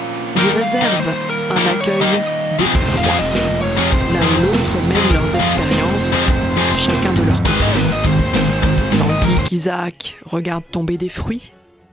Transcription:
Already playing: A#2 F3 A#3 C#4
0.36 D#3 G3 A#3 D#4 G4 A#4
0.61 F5
0.82 D#3 G3 A#3 D#4 G4 D#5
1.00 C5
1.29 A#4
1.56 D#3 G3 A#3 D#4 G4 A#4
1.80 C#5
2.01 D#3 G3 A#3 D#4 G4 D#5
2.59 F2 C3 F3 G#3 C4 G#4
2.75 F1 C5, kick, crash
2.90 F1
2.97 F5
3.04 F2 C3 F3 G#3 C4 G#4, open hi-hat
3.19 F1 D#5
3.34 F1, snare, open hi-hat
3.49 F1
3.62 F1 C#5, open hi-hat
3.77 F2 C3 F3 G#3 C4 G#4
3.92 F1 C5, kick, open hi-hat
4.08 F1
4.21 F2 C3 F3 G#3 C4 G#4, open hi-hat
4.37 F1
4.52 F1, snare, open hi-hat
4.66 F1
4.81 F1, open hi-hat
4.95 F2 C3 F3 G#3 C4 G#4
5.11 F1 A#4, kick, open hi-hat
5.25 F1
5.34 F5
5.39 F2 C3 F3 G#3 C4 G#4, open hi-hat
5.55 F1 C5
5.70 F1, snare, open hi-hat
5.84 F1
5.99 F1, open hi-hat
6.12 F2 C3 F3 G#3 C4 G#4
6.28 F1, kick, open hi-hat
6.43 F1
6.56 F2 C3 F3 G#3 C4 G#4, open hi-hat
6.72 F1
6.86 F1, snare
7.01 F1
7.16 F1, mid tom
7.30 F2, floor tom
7.45 G#1 G#2 D#3 G#3 C4 D#4 G#4 B4, kick, crash
7.60 G#1 D#5, kick
7.74 G#1 G#2 D#3 B4, snare, open hi-hat
7.89 G#1 G#2 D#3 G#3 C4 D#4 G#4 D#5
8.04 G#1 G#2 D#3 C5, kick, open hi-hat
8.19 D#2, kick
8.34 G#1 G#2 D#3 G#3 C4 D#4 G#4, snare, open hi-hat
8.48 G#1
8.63 G#1 G#2 D#3 G#3 C4 D#4 G#4, kick, open hi-hat
8.78 G#1, kick
8.92 G#1 G#2 D#3, snare, open hi-hat
9.07 G#1 G#2 D#3 G#3 C4 D#4 G#4 D#5
9.22 G#1 G#2 D#3 A#4, kick, open hi-hat
9.37 D#2 C5, kick

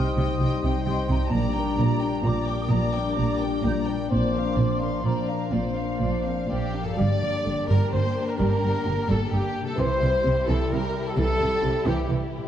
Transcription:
Already playing: C3 G3 D#4 G4 C5 D#5 G5 D#6
0.09 G3
0.17 C2 C3 G4 D#5 G5
0.25 D#4
0.39 C2 C3 G4 D#5 G5
0.56 C5
0.63 C2 C3 G4 D#5 G5
0.71 D#5
0.85 C2 C3 G4 D#5 G5 C6
1.01 C5
1.09 C2 C3 G4 D#5 G5 A#5
1.16 G4
1.25 A5
1.30 A#1 A#2 G3 A#3 D4 D5 A#5
1.34 D5
1.47 A#3
1.54 D4 A#4 G5
1.61 D4
1.78 A#1 A#2 A#3 G4 D5 A#5
1.93 D5
2.00 D4 A#4 G5
2.08 G4
2.22 A#1 A#2 G3 A#3 D4 D5 G5 A#5 D6
2.39 D5
2.47 D4 A#4 G5
2.54 G4
2.62 D#6
2.69 A#1 A#2 G3 D4 D5 A#5
2.73 A#3 D6
2.86 A#3
2.95 D4 A#4 G5
3.02 D4
3.17 A#1 A#2 A#3 G4 D5 A#5
3.33 D5
3.41 D4 A#4 G5
3.48 G4
3.63 A#1 A#2 G3 A#3 D4 D5 G5 A#5 G6
3.80 D5
3.87 D4 A#4 G5
3.95 G4
4.10 A#1 A#2 A#3 C4 D4 C5 D5 D6
4.27 F3
4.34 D4 A#4 F5
4.41 C4
4.56 A#1 A#2 C4 F4 C5 D5
4.73 D5
4.81 D4 A#4 F5 C6
4.90 C5
5.02 A#1 A#2 A#3 C4 D4 C5 D5 F5 A#5
5.20 D5
5.28 D4 A#4 F5
5.37 F4
5.50 A#1 A#2 A#3 C4 D4 C5 D5 F5
5.69 F3
5.75 D4 F5
5.79 A#4
5.85 C4
6.00 A#1 A#2 D4 F4 C5 D5
6.19 D5
6.24 C4 A#4 F5
6.35 C5
6.48 A#1 A#2 A#3 G4 C5 D5 F5
6.67 D5
6.73 D4 A#4 F5
6.81 G2 F4 A4
6.86 A#3 G4 A4
6.94 G2 G3 A#3 D5
6.99 G1 D4 G4 D5
7.21 G1 G2 G3
7.44 G1 G2 D3
7.68 G1 G2 G3 A#4
7.92 G1 G2 G3 C5
8.28 A#4
8.38 G1 G2 G3 A#4
8.63 G1 G2 G3
8.86 G1 G2 D3
9.08 G1 G2 G3 A4
9.31 G1 G2 G3 G4
9.61 C3
9.66 G3 A4
9.70 E4
9.75 C3 E3 G3 G4 C5 E5
9.79 C2 E4
10.01 C2 C3 E3
10.24 C2 C3
10.46 C2 C3 E3 A4
10.69 C2 C3 E3 A#4
11.07 A4
11.17 C2 C3 E3 A4
11.39 C2 C3 E3
11.62 C2 C3
11.86 C2 C3 E3 G4
12.08 C2 C3 E3
12.38 A#2
12.42 A#3

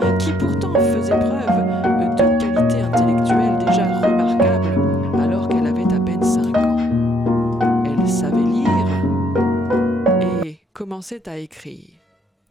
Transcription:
0.02 F#2 A#4
0.41 C#3
0.75 A#3 F#4 C#5
1.11 A#3 F#4 D#5
1.47 F#3 F5
1.84 A#3 F#4 F#5
2.19 D#2 C#5
2.56 A#2 D#5
2.93 A#3 F4 F5
3.29 A#3 F4 F#5
3.67 F#3 F5
4.03 A#3 F4 D#5
4.40 F#2 C#5
4.76 C#3
5.13 A#3 F#4
5.50 A#3 F#4
5.85 F#3
6.21 A#3 F#4
6.54 D#2 D#5
6.91 A#2
7.26 A#3 F4
7.61 A#3 F4 F#5
7.98 F#3
8.32 A#3 F4
8.65 F#2 A#5
9.03 C#3
9.35 A#3 F#4 A#4
9.70 A#3 F#4 B4
10.06 F#3 C#5

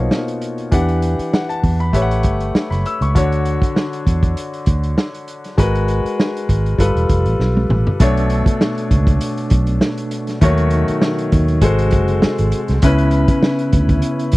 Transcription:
Already playing: B2 A#3 D#4 F4 C5 C#5
0.11 snare
0.28 closed hi-hat
0.42 closed hi-hat
0.58 closed hi-hat
0.71 E2 E3 D4 G4 F#5, kick, closed hi-hat
0.89 closed hi-hat
1.02 closed hi-hat
1.19 muted fingered electric bass stroke, closed hi-hat
1.33 F#5, snare
1.49 A5, closed hi-hat
1.64 E2, kick, open hi-hat
1.80 B5, closed hi-hat
1.93 A1 A3 G4 B4 C#5 E5, kick, closed hi-hat
2.02 F#5
2.11 closed hi-hat
2.23 G1, kick, closed hi-hat
2.40 closed hi-hat
2.55 muted fingered electric bass stroke, snare
2.71 F#1 B5, snare, closed hi-hat
2.86 E6, closed hi-hat
3.01 C#2 C#6, closed hi-hat
3.15 D2 D3 D4 F#4 C#5, kick, closed hi-hat
3.32 closed hi-hat
3.45 closed hi-hat
3.62 kick, closed hi-hat
3.76 snare
3.93 closed hi-hat
4.07 E2, kick, closed hi-hat
4.23 kick, closed hi-hat
4.37 closed hi-hat
4.54 closed hi-hat
4.66 D2, kick, closed hi-hat
4.83 closed hi-hat
4.98 snare
5.14 closed hi-hat
5.28 closed hi-hat
5.44 snare, closed hi-hat
5.58 G#1 G#3 F#4 A#4 B4, kick, closed hi-hat
5.75 closed hi-hat
5.88 closed hi-hat
6.05 muted fingered electric bass stroke, closed hi-hat
6.20 snare
6.37 closed hi-hat
6.49 G#1, kick, closed hi-hat
6.66 closed hi-hat
6.78 G1 G3 F4 A4 B4, kick, closed hi-hat
6.95 E1, closed hi-hat
7.09 F1, kick, closed hi-hat
7.26 A1, closed hi-hat
7.39 B1, snare
7.57 high tom
7.69 A1, mid tom
7.87 floor tom
8.00 B1 B2 A3 D4 C#5, kick, closed hi-hat
8.17 closed hi-hat
8.30 closed hi-hat
8.46 muted fingered electric bass stroke, kick, closed hi-hat
8.61 snare
8.78 closed hi-hat
8.91 C#2, kick, closed hi-hat
9.07 kick, closed hi-hat
9.21 closed hi-hat
9.37 closed hi-hat
9.50 B1, kick, closed hi-hat
9.67 closed hi-hat
9.81 snare
9.98 closed hi-hat
10.11 closed hi-hat
10.27 snare, closed hi-hat
10.41 D#2 D#3 F#3 A3 D#4 F#4 C#5, kick, closed hi-hat
10.57 closed hi-hat
10.70 closed hi-hat
10.88 muted fingered electric bass stroke, closed hi-hat
11.01 snare
11.18 closed hi-hat
11.32 D#2, kick, closed hi-hat
11.48 closed hi-hat
11.61 G#1 C3 G#3 F#4 A4 C5, kick, closed hi-hat
11.79 closed hi-hat
11.91 F#1, kick, closed hi-hat
12.08 closed hi-hat
12.22 muted fingered electric bass stroke, snare
12.38 G#1, closed hi-hat
12.52 closed hi-hat
12.68 C2, snare, closed hi-hat
12.82 C#2 C#3 B3 C#4 E4 B4, kick, closed hi-hat
12.98 closed hi-hat
13.11 closed hi-hat
13.28 muted fingered electric bass stroke, kick, closed hi-hat
13.43 snare
13.59 closed hi-hat
13.73 D2, kick, closed hi-hat
13.89 kick, closed hi-hat
14.02 closed hi-hat
14.19 closed hi-hat
14.32 closed hi-hat

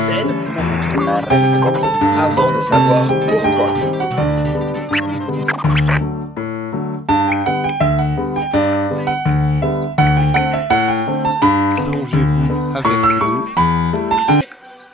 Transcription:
Already playing: A2 E4 E5
0.22 E3 G3 C#4
0.58 E2
0.93 E3 G3 C#4
1.30 C3 G4 G5
1.65 D#3 G3 C4
1.83 A4 A5
2.01 G2
2.37 D#3 G3 C4 B4 B5
2.72 C3 A4 A5
3.09 D#3 G3 C4 G4 G5
3.28 D#4 D#5
3.44 G2 G4 G5
3.81 D#3 G3 C4
4.00 F#4 F#5
4.18 D2 D4 D5
4.54 D3 G3 B3
4.91 G2
5.28 D3 G3 B3
5.64 D2
6.00 D3 F#3 A3
6.37 A2
6.72 D3 F#3 A3
7.09 G2 A5
7.28 G5
7.46 D3 G3 B3 F#5
7.64 G5
7.80 D2 E5
7.99 F#5
8.17 D3 G3 B3
8.36 G5
8.53 G2 D5
8.90 D3 G3 B3
9.07 F#5
9.26 D2
9.62 D3 G3 B3 E5
9.98 D2 F#5
10.17 G5
10.34 D3 A3 C4 F#5
10.53 E5
10.70 A2 F#5
10.88 G5
11.07 D3 A3 C4
11.25 A5
11.42 G2 B5
11.78 D3 B3
12.13 D2
12.49 D3 B3
12.85 A2 C#6
13.03 E6
13.21 G3 A3 E4 C#6
13.57 E2 B5
13.93 G3 A3 E4
14.11 A5
14.28 D3 G5

